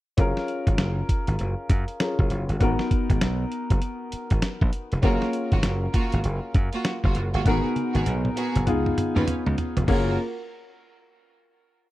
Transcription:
0.17 0.32 F#1 loud
0.17 1.96 C#4 medium
0.17 1.96 F4 medium
0.17 1.97 G#4 medium
0.17 1.97 A#4 medium
0.17 kick loud
0.17 closed hi-hat medium
0.37 snare medium
0.48 closed hi-hat medium
0.67 0.76 G#1 medium
0.67 kick loud
0.67 closed hi-hat soft
0.78 1.01 F#1 loud
0.78 snare loud
0.78 closed hi-hat medium
1.09 kick medium
1.09 closed hi-hat medium
1.27 1.36 G#1 medium
1.27 closed hi-hat medium
1.39 1.54 F#1 medium
1.39 closed hi-hat medium
1.69 1.84 F#2 medium
1.69 kick medium
1.69 closed hi-hat medium
1.88 closed hi-hat soft
2.00 2.60 C#4 medium
2.00 2.61 F4 soft
2.00 2.61 G#4 soft
2.00 2.61 A#4 medium
2.00 snare loud
2.00 closed hi-hat medium
2.19 2.27 F#1 medium
2.19 kick medium
2.30 2.44 F#1 medium
2.30 closed hi-hat medium
2.49 2.58 G1 medium
2.49 closed hi-hat soft
2.60 2.75 G#1 loud
2.60 4.99 B3 medium
2.60 4.99 D#4 medium
2.60 4.99 F#4 medium
2.60 5.00 A#4 medium
2.60 kick loud
2.60 closed hi-hat medium
2.79 snare medium
2.91 kick loud
2.91 closed hi-hat medium
3.10 3.18 G#1 medium
3.10 kick medium
3.10 closed hi-hat medium
3.21 3.44 B1 medium
3.21 snare loud
3.21 closed hi-hat medium
3.52 closed hi-hat medium
3.70 3.79 F#1 medium
3.70 kick medium
3.70 closed hi-hat medium
3.82 closed hi-hat medium
4.12 muted slap bass stroke soft
4.12 closed hi-hat medium
4.30 4.40 G#1 medium
4.30 kick medium
4.30 closed hi-hat soft
4.42 snare loud
4.42 closed hi-hat medium
4.61 4.70 A#1 loud
4.61 kick medium
4.73 closed hi-hat medium
4.92 5.01 F1 medium
4.92 closed hi-hat soft
5.02 5.17 F#1 loud
5.02 5.21 A#3 medium
5.02 7.41 C#4 medium
5.02 7.41 F4 medium
5.02 5.21 F4 medium
5.02 5.21 F#4 loud
5.02 7.42 G#4 medium
5.02 7.42 A#4 medium
5.02 kick loud
5.02 closed hi-hat medium
5.22 snare medium
5.33 closed hi-hat medium
5.52 5.61 G#1 medium
5.52 5.63 A#3 medium
5.52 5.63 F4 medium
5.52 5.63 F#4 medium
5.52 kick medium
5.52 closed hi-hat soft
5.63 5.87 F#1 medium
5.63 snare loud
5.63 closed hi-hat medium
5.94 6.12 A#3 medium
5.94 6.12 F4 medium
5.94 6.12 F#4 medium
5.94 kick medium
5.94 closed hi-hat medium
6.12 6.22 G#1 medium
6.12 closed hi-hat medium
6.24 6.38 F#1 loud
6.24 closed hi-hat medium
6.54 6.69 F#2 medium
6.54 kick loud
6.54 closed hi-hat medium
6.73 6.84 A#3 medium
6.73 6.84 F4 medium
6.73 6.84 F#4 medium
6.73 closed hi-hat medium
6.85 snare loud
6.85 closed hi-hat medium
7.03 7.12 F#1 medium
7.03 7.14 A#3 medium
7.03 7.15 F4 medium
7.03 7.15 F#4 medium
7.03 kick medium
7.15 7.29 F#1 medium
7.15 closed hi-hat medium
7.34 7.42 G1 medium
7.34 7.45 A#3 medium
7.34 7.45 F4 medium
7.34 7.45 F#4 medium
7.34 closed hi-hat soft
7.45 7.60 G#1 loud
7.45 8.64 B3 medium
7.45 7.63 B3 medium
7.45 8.65 D#4 medium
7.45 7.64 F#4 medium
7.45 8.65 F#4 medium
7.45 7.64 G#4 loud
7.45 8.65 A#4 medium
7.45 kick loud
7.45 closed hi-hat medium
7.45 high tom soft
7.64 high tom soft
7.76 closed hi-hat medium
7.76 high tom medium
7.94 8.03 G#1 medium
7.94 8.05 B3 medium
7.94 8.05 F#4 medium
7.94 8.06 G#4 medium
7.94 closed hi-hat soft
7.94 high tom medium
8.06 8.29 B1 loud
8.06 closed hi-hat medium
8.06 mid tom medium
8.25 mid tom medium
8.36 8.54 B3 medium
8.36 8.54 F#4 medium
8.36 8.54 G#4 medium
8.36 closed hi-hat medium
8.55 8.68 F#1 medium
8.55 closed hi-hat medium
8.55 mid tom medium
8.66 8.89 C#2 medium
8.66 9.85 B3 medium
8.66 9.85 D#4 medium
8.66 9.86 F4 medium
8.66 9.86 G#4 medium
8.66 closed hi-hat medium
8.66 mid tom medium
8.86 mid tom medium
8.97 muted slap bass stroke soft
8.97 closed hi-hat medium
8.97 mid tom medium
9.15 9.24 D#2 medium
9.15 9.26 C#4 medium
9.15 9.27 F4 medium
9.15 9.27 B4 medium
9.15 closed hi-hat soft
9.15 mid tom medium
9.27 muted slap bass stroke soft
9.27 closed hi-hat medium
9.27 floor tom medium
9.46 9.55 C#2 medium
9.46 floor tom medium
9.58 closed hi-hat medium
9.58 floor tom medium
9.77 9.85 F1 medium
9.77 closed hi-hat soft
9.77 floor tom medium
9.88 10.16 F#1 medium
9.88 10.16 A#3 medium
9.88 10.16 C#4 medium
9.88 10.12 F4 medium
9.88 10.16 F4 medium
9.88 10.12 F#4 medium
9.88 10.16 G#4 medium
9.88 10.12 A#4 loud
9.88 kick medium
9.88 crash medium

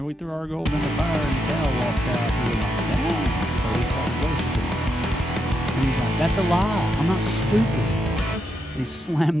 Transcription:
0.66 0.80 A1 medium
0.66 0.83 A2 medium
0.66 0.83 E3 medium
0.66 0.81 A3 medium
0.66 kick loud
0.66 open hi-hat medium
0.82 0.97 A1 medium
0.82 0.98 A2 medium
0.82 0.98 E3 medium
0.82 0.99 A3 medium
0.82 snare loud
0.98 1.26 A1 medium
0.98 1.15 A2 medium
0.98 1.15 E3 medium
0.98 1.15 A3 medium
0.98 kick loud
0.98 open hi-hat medium
1.15 1.29 A2 medium
1.15 1.31 E3 medium
1.15 1.30 A3 medium
1.15 snare loud
1.24 kick medium
1.31 1.45 A1 medium
1.31 1.47 A2 medium
1.31 1.47 E3 loud
1.31 1.46 A3 loud
1.31 kick loud
1.31 open hi-hat medium
1.47 1.61 A1 medium
1.47 1.63 A2 medium
1.47 1.65 E3 medium
1.47 1.64 A3 loud
1.47 snare loud
1.64 1.91 A1 medium
1.64 1.81 A2 medium
1.64 1.82 E3 medium
1.64 1.80 A3 medium
1.64 kick loud
1.64 open hi-hat medium
1.81 1.96 A2 medium
1.81 1.98 E3 medium
1.81 1.97 A3 medium
1.81 snare loud
1.97 2.10 A1 medium
1.97 2.14 A2 medium
1.97 2.13 E3 medium
1.97 2.12 A3 medium
1.97 kick loud
1.97 open hi-hat medium
2.13 2.26 A1 medium
2.13 2.28 A2 medium
2.13 2.30 E3 medium
2.13 2.30 A3 loud
2.13 snare loud
2.29 2.55 A1 medium
2.29 2.45 A2 medium
2.29 2.45 E3 medium
2.29 2.44 A3 medium
2.29 kick loud
2.29 open hi-hat medium
2.45 2.59 A2 medium
2.45 2.60 E3 medium
2.45 2.60 A3 loud
2.45 snare loud
2.53 kick medium
2.60 2.75 A1 medium
2.60 2.77 A2 medium
2.60 2.78 E3 medium
2.60 2.76 A3 loud
2.60 kick medium
2.60 open hi-hat medium
2.77 2.91 A1 medium
2.77 2.93 A2 medium
2.77 2.94 E3 medium
2.77 2.94 A3 loud
2.77 snare loud
2.94 3.20 A1 medium
2.94 3.09 A2 medium
2.94 3.10 E3 medium
2.94 3.08 A3 loud
2.94 kick loud
2.94 open hi-hat soft
3.10 3.25 A2 medium
3.10 3.26 E3 medium
3.10 3.25 A3 medium
3.10 snare loud
3.26 3.39 E1 medium
3.26 3.43 E2 medium
3.26 3.41 B2 medium
3.26 3.42 E3 loud
3.26 kick loud
3.26 open hi-hat soft
3.41 3.54 E1 medium
3.41 3.57 E2 medium
3.41 3.57 B2 medium
3.41 3.59 E3 medium
3.41 snare loud
3.58 3.84 E1 medium
3.58 3.75 E2 medium
3.58 3.73 B2 loud
3.58 3.74 E3 loud
3.58 kick loud
3.58 open hi-hat medium
3.74 3.88 E2 medium
3.74 3.89 B2 medium
3.74 3.90 E3 loud
3.74 snare loud
3.82 kick medium
3.89 4.04 E1 loud
3.89 4.06 E2 loud
3.89 4.05 B2 medium
3.89 4.05 E3 loud
3.89 kick medium
3.89 open hi-hat medium
4.06 4.19 E1 medium
4.06 4.21 E2 medium
4.06 4.22 B2 loud
4.06 4.23 E3 loud
4.06 snare loud
4.22 4.48 E1 medium
4.22 4.38 E2 medium
4.22 4.38 B2 medium
4.22 4.37 E3 loud
4.22 kick loud
4.22 open hi-hat medium
4.38 4.52 E2 medium
4.38 4.53 B2 medium
4.38 4.53 E3 medium
4.38 snare loud
4.53 4.68 E1 medium
4.53 4.70 E2 medium
4.53 4.70 B2 loud
4.53 4.69 E3 loud
4.53 kick loud
4.53 open hi-hat medium
4.70 4.84 E1 medium
4.70 4.85 E2 medium
4.70 4.85 B2 medium
4.70 4.85 E3 medium
4.70 snare loud
4.86 5.13 E1 medium
4.86 5.03 E2 medium
4.86 5.02 B2 medium
4.86 5.02 E3 medium
4.86 kick loud
4.86 open hi-hat medium
5.03 5.18 E2 medium
5.03 5.19 B2 medium
5.03 5.19 E3 medium
5.03 snare loud
5.12 kick medium
5.19 5.32 E1 loud
5.19 5.35 E2 medium
5.19 5.35 B2 loud
5.19 5.34 E3 medium
5.19 kick medium
5.19 open hi-hat medium
5.35 5.48 E1 medium
5.35 5.50 E2 medium
5.35 5.50 B2 medium
5.35 5.51 E3 loud
5.35 snare loud
5.51 5.77 E1 medium
5.51 5.67 E2 medium
5.51 5.66 B2 medium
5.51 5.65 E3 medium
5.51 kick loud
5.51 open hi-hat medium
5.67 5.82 E2 medium
5.67 5.81 B2 medium
5.67 5.81 E3 medium
5.67 snare loud
5.82 8.10 A1 medium
5.82 8.16 A2 medium
5.82 8.18 E3 medium
5.82 kick medium
5.82 crash medium
5.86 8.20 A3 loud
5.98 kick medium
5.98 crash soft
6.14 crash soft
6.30 kick medium
6.30 crash soft
6.45 crash soft
6.61 kick medium
6.61 crash soft
6.77 crash soft
6.94 kick medium
6.94 crash medium
7.10 crash medium
7.26 snare medium
7.42 high tom medium
7.58 high tom medium
7.74 mid tom medium
7.90 mid tom loud
8.06 floor tom medium
8.16 8.31 A1 medium
8.16 8.31 A2 medium
8.16 8.32 E3 medium
8.16 kick loud
8.16 snare medium
8.16 crash loud
8.20 8.33 A3 medium

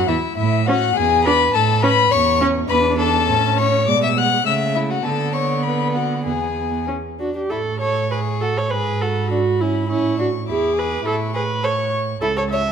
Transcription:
0.08 0.17 E2 medium
0.08 0.17 E3 medium
0.08 0.37 E4 medium
0.08 0.37 E5 medium
0.38 0.87 A2 medium
0.38 0.67 E4 medium
0.38 0.68 E5 medium
0.67 0.81 C#4 medium
0.67 0.95 F#4 medium
0.67 0.98 F#5 medium
0.96 1.44 E2 medium
0.96 1.27 G#4 medium
0.96 1.24 G#5 loud
1.25 1.39 D4 medium
1.25 1.56 B4 medium
1.25 1.53 B5 loud
1.53 2.01 A2 medium
1.53 1.84 A4 medium
1.53 1.81 A5 medium
1.82 1.96 C#4 medium
1.82 2.13 B4 medium
1.82 2.13 B5 loud
2.11 2.60 E2 medium
2.11 2.40 C#5 medium
2.11 2.40 C#6 medium
2.41 2.54 C#4 medium
2.69 3.31 E2 medium
2.69 3.25 D4 medium
2.69 2.96 B4 medium
2.69 2.77 B5 medium
2.99 3.57 A4 medium
2.99 3.60 A5 loud
3.29 3.89 A2 medium
3.29 3.84 C#4 medium
3.58 3.90 C#5 medium
3.58 3.86 C#6 medium
3.87 4.45 B2 medium
3.87 4.42 G#3 medium
3.87 4.02 D5 medium
3.87 4.02 D6 medium
4.03 4.09 E5 medium
4.03 4.19 E6 medium
4.17 4.45 F#5 medium
4.17 4.45 F#6 medium
4.46 5.03 C#3 medium
4.46 5.00 A3 medium
4.46 4.78 E5 medium
4.46 4.54 E6 medium
4.75 4.92 E4 medium
4.75 4.81 E5 medium
4.90 5.07 F#4 medium
4.90 5.04 F#5 medium
5.03 6.27 D3 medium
5.03 6.77 B3 medium
5.03 5.34 A4 medium
5.03 5.35 A5 medium
5.33 5.64 C#5 medium
5.33 5.64 C#6 medium
5.63 5.97 B4 soft
5.63 5.92 B5 medium
5.93 6.25 F#4 soft
5.93 6.23 F#5 medium
6.24 7.30 E2 soft
6.24 6.87 G#4 soft
6.24 6.86 G#5 soft
6.88 6.96 C#4 soft
7.19 7.34 D4 soft
7.19 7.34 F#4 soft
7.35 7.41 D4 soft
7.35 7.52 G4 soft
7.50 8.73 A2 soft
7.50 7.58 E4 soft
7.50 7.80 A4 medium
7.50 8.67 C#6 soft
7.80 8.11 A4 medium
7.80 8.10 C#5 medium
8.12 8.43 G#4 medium
8.12 8.20 B4 medium
8.41 8.59 F#4 soft
8.41 8.59 A4 medium
8.57 8.71 A4 soft
8.57 8.72 C#5 medium
8.70 9.91 G#2 medium
8.70 9.03 G#4 medium
8.70 9.03 B4 medium
8.70 9.91 B5 soft
9.01 9.30 F#4 soft
9.01 9.30 A4 medium
9.31 9.39 D4 medium
9.31 9.62 F#4 medium
9.60 9.88 C#4 soft
9.60 9.88 E4 medium
9.89 10.50 A2 soft
9.89 10.17 C#4 medium
9.89 10.18 E4 medium
9.89 10.48 C#6 soft
10.18 10.26 D4 soft
10.18 10.28 F#4 medium
10.47 11.06 E2 soft
10.47 10.75 E4 medium
10.47 10.80 G#4 medium
10.47 11.07 D6 soft
10.76 11.04 G#4 medium
10.76 11.06 B4 medium
11.04 12.20 A2 medium
11.04 11.33 E4 medium
11.04 11.14 A4 medium
11.04 11.64 C#6 soft
11.34 11.42 G#4 medium
11.34 11.65 B4 medium
11.63 11.71 A4 medium
11.63 11.93 C#5 medium
11.63 12.22 C#6 medium
12.22 12.71 C#2 medium
12.22 12.28 E4 medium
12.22 12.35 A4 medium
12.22 12.71 A5 medium
12.37 12.43 A4 medium
12.37 12.43 C#5 medium
12.51 12.60 C#5 medium
12.51 12.71 E5 medium

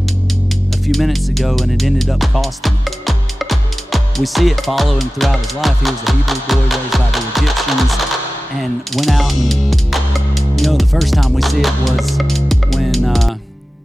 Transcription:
0.00 2.21 F#1 medium
0.08 closed hi-hat medium
0.30 closed hi-hat medium
0.51 closed hi-hat medium
0.73 closed hi-hat medium
0.94 closed hi-hat medium
1.15 closed hi-hat medium
1.37 closed hi-hat medium
1.58 closed hi-hat medium
1.80 closed hi-hat medium
2.01 closed hi-hat medium
2.22 kick medium
2.22 clap soft
2.22 closed hi-hat medium
2.44 closed hi-hat medium
2.65 kick loud
2.65 clap soft
2.65 closed hi-hat medium
2.87 cross-stick medium
2.87 closed hi-hat soft
2.93 closed hi-hat medium
3.08 kick medium
3.08 clap medium
3.08 closed hi-hat medium
3.29 closed hi-hat medium
3.41 cross-stick medium
3.51 kick loud
3.51 clap medium
3.51 closed hi-hat medium
3.72 closed hi-hat medium
3.78 closed hi-hat medium
3.94 kick loud
3.94 clap medium
3.94 closed hi-hat medium
4.15 closed hi-hat medium
4.37 kick loud
4.37 clap medium
4.37 closed hi-hat medium
4.58 cross-stick medium
4.58 closed hi-hat medium
4.64 closed hi-hat medium
4.79 kick medium
4.79 clap medium
4.79 closed hi-hat medium
5.01 closed hi-hat medium
5.22 kick loud
5.22 clap medium
5.22 closed hi-hat medium
5.34 cross-stick medium
5.44 closed hi-hat medium
5.50 closed hi-hat medium
5.65 kick loud
5.65 clap medium
5.65 closed hi-hat medium
5.87 clap medium
5.87 closed hi-hat medium
6.08 kick loud
6.08 clap medium
6.08 closed hi-hat medium
6.30 clap medium
6.30 closed hi-hat soft
6.35 closed hi-hat medium
6.51 kick loud
6.51 clap medium
6.51 closed hi-hat medium
6.72 clap medium
6.72 closed hi-hat medium
6.94 kick loud
6.94 clap medium
6.94 closed hi-hat medium
7.15 clap medium
7.15 closed hi-hat medium
7.21 closed hi-hat medium
7.37 kick loud
7.37 clap medium
7.37 closed hi-hat medium
7.48 clap medium
7.58 clap medium
7.58 closed hi-hat medium
7.70 clap medium
7.80 kick loud
7.80 clap medium
7.80 closed hi-hat medium
7.91 clap medium
8.01 clap loud
8.01 closed hi-hat soft
8.07 closed hi-hat medium
8.13 clap medium
8.87 closed hi-hat medium
8.93 closed hi-hat medium
8.98 closed hi-hat medium
9.03 closed hi-hat medium
9.08 12.49 C#2 medium
9.08 kick loud
9.08 closed hi-hat medium
9.08 crash loud
9.20 cross-stick medium
9.30 closed hi-hat medium
9.51 closed hi-hat medium
9.73 kick medium
9.73 closed hi-hat soft
9.79 closed hi-hat medium
9.94 clap loud
9.94 closed hi-hat medium
10.16 cross-stick medium
10.16 closed hi-hat medium
10.37 closed hi-hat medium
10.58 open hi-hat medium
10.64 closed hi-hat medium
10.80 kick loud
10.80 closed hi-hat medium
11.01 closed hi-hat medium
11.13 kick loud
11.23 closed hi-hat medium
11.44 clap medium
11.44 closed hi-hat medium
11.50 closed hi-hat medium
11.66 clap loud
11.66 closed hi-hat medium
11.87 closed hi-hat medium
11.99 cross-stick medium
12.08 closed hi-hat medium
12.20 cross-stick medium
12.30 open hi-hat medium
12.35 closed hi-hat medium
12.51 13.29 F#1 medium
12.51 kick loud
12.51 closed hi-hat medium
12.63 cross-stick medium
12.73 closed hi-hat medium
12.94 closed hi-hat medium
13.15 kick medium
13.15 closed hi-hat soft
13.21 closed hi-hat medium

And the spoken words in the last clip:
a few minutes ago, and it ended up costing him. We see it follow him throughout his life. He was the Hebrew boy raised by the Egyptians and went out and, you know, the first time we see it was when uh,